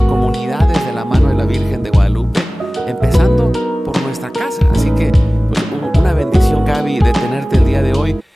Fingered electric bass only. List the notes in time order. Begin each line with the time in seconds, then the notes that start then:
Already playing: G#1
1.15 F#1
1.82 muted fingered electric bass stroke
1.94 A#1
3.02 A#1
3.15 B1
4.76 A1
5.14 A1
5.95 C#2
6.35 G#1
7.55 F#1